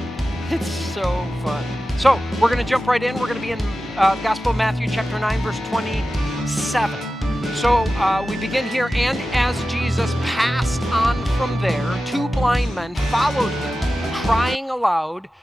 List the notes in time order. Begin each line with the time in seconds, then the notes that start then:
Already playing: E3 B3 E4
0.00 G3
0.18 E2 E4, kick, closed hi-hat
0.42 B3
0.61 E4, snare, closed hi-hat
0.84 G3
1.04 B1 E3, kick, closed hi-hat
1.46 B3, snare, closed hi-hat
1.69 G3
1.89 E2 E4, kick, closed hi-hat
2.02 snare
2.11 B3
2.32 E4, snare, closed hi-hat
2.53 A1 A2, kick
2.74 A1 A2, closed hi-hat
3.07 snare
3.16 C#4, snare, closed hi-hat
3.40 A3
3.60 A1 E4, kick, closed hi-hat
3.82 C#4
4.03 E4, snare, closed hi-hat
4.24 A3
4.45 B1 B2, kick, closed hi-hat
4.87 B3, snare, closed hi-hat
5.11 F#3
5.30 B1 D#4, kick, closed hi-hat
5.52 A2 B3
5.73 F#2 D#4, snare, closed hi-hat
5.93 D#2 F#3, kick
6.14 D2 D3 A3 D4, kick, crash
6.18 D5
6.25 snare
6.37 D3 A3 E5
6.57 D3 A3 D5, snare, closed hi-hat
6.80 D3 A3 D4 F#5
7.01 D3 A3 E5, closed hi-hat
7.22 D3 A3 D5, kick
7.43 D3 A3 D4 F#5, snare, closed hi-hat
7.65 E2 D3 A3 A5, kick
7.86 A1 A2 E3 A3, kick, closed hi-hat
8.10 A2 E3 A5
8.28 A2 E3, snare, closed hi-hat
8.52 A2 E3 A3 B5
8.71 A2 E3, closed hi-hat
8.92 A1 A2 E3, kick
9.13 A2 E3 A3, snare, closed hi-hat
9.34 E1 E2 B2 E3, kick
9.56 E1 E2 B2 E3 E4 G4 B4 D5, closed hi-hat
9.79 E2 B2 E4 G4 B4 E5
9.87 snare
9.98 E2 B2 E4 G4 B4 D5, snare, closed hi-hat
10.19 E2 B2 E3 E4 G4 B4 G5
10.41 E2 B2 E4 G4 B4 E5, closed hi-hat
10.62 E2 B2 E4 G4 B4 D5, kick
10.82 E2 B2 E3 E4 G4 B4, snare, closed hi-hat
11.05 G1 E2 B2 E4 G4 C#5, kick
11.09 D5
11.26 B1 B2 F#3 B3 D4 F#4 B4, kick, closed hi-hat
11.48 B2 F#3 D4 F#4 B4
11.69 B2 F#3 D4 F#4 B4, snare, closed hi-hat
11.90 B2 F#3 B3 D4 F#4 B4
12.12 B2 F#3 D4 F#4 B4, closed hi-hat
12.33 B1 B2 F#3 D4 F#4 B4, kick
12.55 kick, crash
12.95 D2 D3 F#3 A3 D4 F#4, kick, crash
12.99 F#4 A4 D5
13.04 A5
13.09 closed hi-hat
13.17 F#3 A3 D4 F#4 A4 D5, closed hi-hat
13.22 D4
13.26 F#5
13.31 closed hi-hat
13.39 D3 F#3 A3 D4 F#4 A4 D5, snare, closed hi-hat
13.60 F#3 A3 D4 F#4 A4 D5, closed hi-hat
13.66 G5
13.72 closed hi-hat
13.81 E2 E3 G3 B3 E4 F#4 G4 E5, kick, closed hi-hat
14.02 E3 B3 E4 F#4 G4 E5 G5, closed hi-hat
14.07 G3
14.14 closed hi-hat
14.23 E2 E3 G3 B3 E4 F#4 G4 C#5, kick, snare, closed hi-hat
14.45 B3 E4 F#4 G4 E5 F#5, closed hi-hat
14.49 G3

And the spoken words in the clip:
It's so fun. So, we're going to jump right in. We're going to be in uh, the Gospel of Matthew, chapter 9, verse 27. So, uh, we begin here. And as Jesus passed on from there, two blind men followed him, crying aloud,